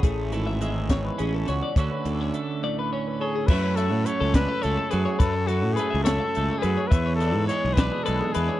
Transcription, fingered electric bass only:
\new Staff \with { instrumentName = "Fingered electric bass" } { \clef bass \time 6/8 \key fis \minor \tempo 4. = 70 a,,8 gis,,4. a,,8 cis,16 r16 | d,16 r16 d,8 r2 | fis,8. a,16 r16 cis,8 r16 cis,16 r16 fis,16 r16 | fis,8. a,16 r16 cis,8 r16 cis,16 r16 fis,16 r16 |
e,8. gis,16 r16 b,,8 r16 b,,16 r16 e,16 r16 | }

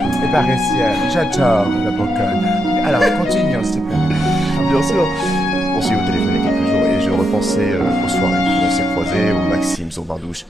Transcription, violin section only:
\new Staff \with { instrumentName = "Violin section" } { \time 3/4 \key b \lydian \tempo 4 = 92 gis''2 fis''4 | eis''2 dis''8 r8 | fis''4 ais''4 gis''4 | fis''4 dis''4 ais'4 |
eis''2 dis''4 | }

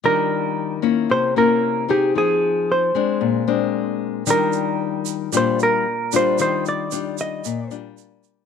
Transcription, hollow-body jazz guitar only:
\new Staff \with { instrumentName = "Hollow-body jazz guitar" } { \time 4/4 \key ees \major \tempo 4 = 114 bes'2 c''8 bes'4 g'8 | aes'4 c''2~ c''8 r8 | bes'2 c''8 bes'4 c''8 | c''8 d''4 ees''4 r4. | }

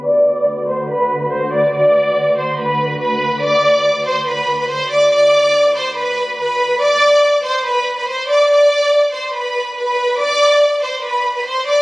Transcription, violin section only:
\new Staff \with { instrumentName = "Violin section" } { \time 4/4 \key b \phrygian \tempo 4 = 142 <d'' d'''>4. <c'' c'''>8 <b' b''>8. <b' b''>16 <c'' c'''>8 <d'' d'''>8 | <d'' d'''>4. <c'' c'''>8 <b' b''>4 <b' b''>4 | <d'' d'''>4. <c'' c'''>8 <b' b''>8. <b' b''>16 <c'' c'''>8 <d'' d'''>8 | <d'' d'''>4. <c'' c'''>8 <b' b''>4 <b' b''>4 |
<d'' d'''>4. <c'' c'''>8 <b' b''>8. <b' b''>16 <c'' c'''>8 <d'' d'''>8 | <d'' d'''>4. <c'' c'''>8 <b' b''>4 <b' b''>4 | <d'' d'''>4. <c'' c'''>8 <b' b''>8. <b' b''>16 <c'' c'''>8 <d'' d'''>8 | }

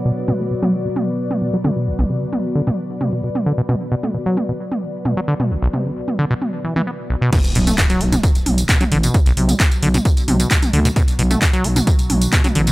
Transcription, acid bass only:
\new Staff \with { instrumentName = "Acid bass" } { \clef bass \time 4/4 \key b \minor \tempo 4 = 132 b,16 r16 b,16 a16 b,16 fis16 b16 b,16 r4 b,16 fis16 d16 b,16 | b,,16 b,,16 c16 d16 r8 d16 b,16 r8 c16 b,16 b,16 r16 d16 b,16 | b,16 r16 b,16 a16 b,16 fis16 b16 b,16 r4 b,16 fis16 d16 b,16 | b,,16 b,,16 c16 d16 r8 d16 b,16 r8 e16 e16 b16 r16 b,,16 b,16 |
b,16 r16 b,16 a16 b,16 fis16 b16 b,16 r4 b,16 fis16 d16 b,16 | b,,16 b,,16 c16 d16 r8 d16 b,16 r8 c16 b,16 b,16 r16 d16 b,16 | b,16 r16 b,16 a16 b,16 fis16 b16 b,16 r4 b,16 fis16 d16 b,16 | }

